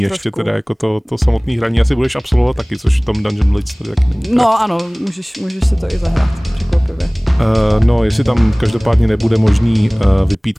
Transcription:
1.22 kick loud
1.22 closed hi-hat soft
1.37 closed hi-hat soft
1.50 closed hi-hat medium
1.65 closed hi-hat soft
1.77 kick loud
1.77 closed hi-hat soft
1.92 closed hi-hat soft
2.05 closed hi-hat medium
2.20 closed hi-hat soft
2.32 kick loud
2.32 closed hi-hat soft
2.47 closed hi-hat soft
2.59 closed hi-hat medium
2.75 closed hi-hat soft
2.87 kick loud
2.87 closed hi-hat soft
3.02 closed hi-hat soft
3.15 closed hi-hat medium
3.30 closed hi-hat medium
3.41 kick loud
3.41 closed hi-hat soft
3.57 closed hi-hat soft
3.70 closed hi-hat medium
3.85 closed hi-hat soft
3.97 kick loud
3.97 closed hi-hat soft
4.12 closed hi-hat soft
4.24 closed hi-hat medium
4.40 closed hi-hat soft
4.52 closed hi-hat soft
4.67 closed hi-hat soft
4.79 closed hi-hat medium
4.95 closed hi-hat soft
5.07 closed hi-hat soft
5.22 closed hi-hat soft
5.35 closed hi-hat medium
5.50 closed hi-hat medium
5.62 5.84 E2 medium
5.62 kick medium
5.62 closed hi-hat medium
5.78 closed hi-hat soft
5.90 6.01 E1 medium
5.90 open hi-hat loud
6.05 6.14 E1 medium
6.05 closed hi-hat soft
6.17 6.39 E2 medium
6.17 kick loud
6.17 snare loud
6.17 closed hi-hat soft
6.33 closed hi-hat soft
6.45 6.56 E1 medium
6.45 open hi-hat loud
6.60 6.69 E1 medium
6.60 closed hi-hat soft
6.73 6.84 E2 medium
6.73 kick loud
6.73 closed hi-hat medium
6.88 closed hi-hat soft
7.00 7.11 E1 medium
7.00 open hi-hat loud
7.15 7.24 E1 medium
7.15 closed hi-hat medium
7.27 7.39 E2 medium
7.27 kick loud
7.27 snare loud
7.27 closed hi-hat medium
7.43 closed hi-hat soft
7.55 7.66 E1 medium
7.55 open hi-hat medium
7.70 7.79 E1 medium
7.70 closed hi-hat medium
7.82 8.04 A1 medium
7.82 kick loud
7.82 closed hi-hat soft
7.98 closed hi-hat soft
8.10 8.22 A2 medium
8.10 open hi-hat loud
8.25 8.35 A2 medium
8.25 closed hi-hat medium
8.37 8.59 A1 medium
8.37 kick loud
8.37 snare loud
8.37 closed hi-hat medium
8.53 open hi-hat medium
8.65 8.77 A2 medium
8.65 open hi-hat loud
8.80 8.90 A2 medium
8.80 closed hi-hat medium
8.93 9.04 A1 medium
8.93 kick loud
8.93 closed hi-hat medium
9.08 closed hi-hat soft
9.20 9.32 A2 medium
9.20 open hi-hat loud
9.35 9.45 A2 medium
9.35 closed hi-hat medium
9.47 9.59 A1 medium
9.47 kick loud
9.47 snare loud
9.47 closed hi-hat medium
9.63 closed hi-hat soft
9.75 9.87 A2 medium
9.75 open hi-hat medium
9.90 10.00 A2 medium
9.90 closed hi-hat medium
10.03 10.24 D2 loud
10.03 kick loud
10.03 closed hi-hat soft
10.18 closed hi-hat soft
10.30 10.35 A1 medium
10.30 open hi-hat loud

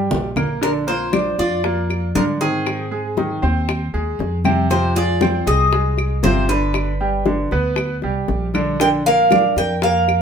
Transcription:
0.00 0.27 G3 medium
0.00 0.27 G4 medium
0.11 1.32 A#1 medium
0.11 high bongo medium
0.11 low conga medium
0.36 0.57 A#3 medium
0.36 0.57 A#4 medium
0.36 low bongo medium
0.36 low conga medium
0.36 claves medium
0.61 0.83 D3 medium
0.61 0.83 D4 medium
0.61 0.70 D4 medium
0.61 0.70 A#4 medium
0.61 high bongo medium
0.61 high conga soft
0.87 1.08 A#3 medium
0.87 1.36 F4 medium
0.87 1.08 A#4 medium
0.87 1.35 C5 medium
0.87 high conga soft
1.12 1.55 D4 medium
1.12 1.55 D5 medium
1.12 high bongo medium
1.12 high conga medium
1.12 claves medium
1.39 2.11 F2 medium
1.39 2.11 F4 medium
1.39 2.12 D5 medium
1.39 high bongo soft
1.39 high conga soft
1.64 2.06 A#3 medium
1.64 2.06 A#4 medium
1.64 high bongo medium
1.64 high conga soft
1.90 high bongo soft
1.90 high conga soft
1.90 claves medium
2.15 3.36 G#2 medium
2.15 2.36 D3 medium
2.15 2.36 D4 medium
2.15 2.23 D4 medium
2.15 2.22 A#4 medium
2.15 high bongo soft
2.15 low bongo medium
2.15 high conga medium
2.41 2.83 D#3 medium
2.41 3.39 C4 medium
2.41 2.83 D#4 medium
2.41 3.39 G#4 medium
2.41 high bongo soft
2.41 high conga soft
2.66 high bongo medium
2.66 high conga soft
2.66 claves medium
2.91 3.12 G#3 medium
2.91 3.13 G#4 medium
2.91 high conga soft
3.17 3.38 D#3 medium
3.17 3.39 D#4 medium
3.17 high bongo medium
3.17 high conga medium
3.42 3.90 D#2 medium
3.42 3.84 C4 medium
3.42 3.85 C5 medium
3.42 high bongo soft
3.42 high conga soft
3.69 high bongo medium
3.69 high conga soft
3.69 claves medium
3.94 4.18 D#2 medium
3.94 4.36 G#3 medium
3.94 4.36 G#4 medium
3.94 high bongo soft
3.94 high conga soft
4.19 5.41 F2 medium
4.19 high bongo soft
4.19 low bongo medium
4.19 high conga soft
4.44 4.66 C3 medium
4.44 4.66 C4 medium
4.44 high bongo soft
4.44 high conga medium
4.44 claves medium
4.70 4.91 C3 medium
4.70 4.92 C4 medium
4.70 4.94 F4 medium
4.70 4.96 C5 medium
4.70 high bongo medium
4.96 5.17 G#3 medium
4.96 5.43 F4 medium
4.96 5.17 G#4 medium
4.96 5.47 D5 loud
4.96 high conga soft
5.21 5.64 C4 medium
5.21 5.64 C5 medium
5.21 high bongo medium
5.21 high conga medium
5.21 claves medium
5.47 6.20 C2 medium
5.47 6.20 G#4 medium
5.47 6.20 D#5 medium
5.47 high bongo soft
5.47 high conga soft
5.73 6.15 G#3 medium
5.73 6.15 G#4 medium
5.73 high bongo medium
5.73 high conga soft
5.98 high bongo soft
5.98 high conga soft
5.98 claves medium
6.23 7.45 G1 medium
6.23 6.45 C3 medium
6.23 6.45 C4 medium
6.23 6.48 F4 medium
6.23 6.50 C5 medium
6.23 high bongo soft
6.23 low bongo medium
6.23 high conga medium
6.49 6.91 D3 medium
6.49 6.91 D4 medium
6.49 7.48 D4 medium
6.49 7.48 B4 medium
6.49 high bongo soft
6.49 high conga soft
6.74 high bongo medium
6.74 high conga soft
6.74 claves medium
7.00 7.22 G3 medium
7.00 7.22 G4 medium
7.00 high conga soft
7.26 7.47 D3 medium
7.26 7.47 D4 medium
7.26 high bongo medium
7.26 high conga medium
7.51 7.99 D2 medium
7.51 7.94 B3 medium
7.51 7.94 B4 medium
7.51 high bongo soft
7.51 high conga soft
7.76 high bongo medium
7.76 high conga soft
7.76 claves medium
8.02 8.27 C2 medium
8.02 8.45 G3 medium
8.02 8.45 G4 medium
8.02 high bongo soft
8.02 high conga soft
8.28 9.50 A#1 medium
8.28 high bongo soft
8.28 low bongo medium
8.28 high conga soft
8.54 8.75 D3 medium
8.54 8.75 D4 medium
8.54 high bongo soft
8.54 high conga medium
8.54 claves medium
8.80 9.01 D3 medium
8.80 9.01 D4 medium
8.80 8.87 A#4 medium
8.80 8.88 G5 loud
8.80 high bongo medium
9.06 9.27 A#3 medium
9.06 9.27 A#4 medium
9.06 9.54 A#4 medium
9.06 9.53 F5 medium
9.06 high conga soft
9.31 9.73 D4 medium
9.31 9.73 D5 medium
9.31 high bongo medium
9.31 high conga medium
9.31 claves medium
9.56 10.21 F2 medium
9.56 9.81 A#4 medium
9.56 9.83 G5 medium
9.56 high bongo soft
9.56 high conga soft
9.82 10.21 A#3 medium
9.82 10.21 A#4 medium
9.82 10.21 F5 medium
9.82 high bongo medium
9.82 high conga soft
10.08 high bongo soft
10.08 high conga soft
10.08 claves medium

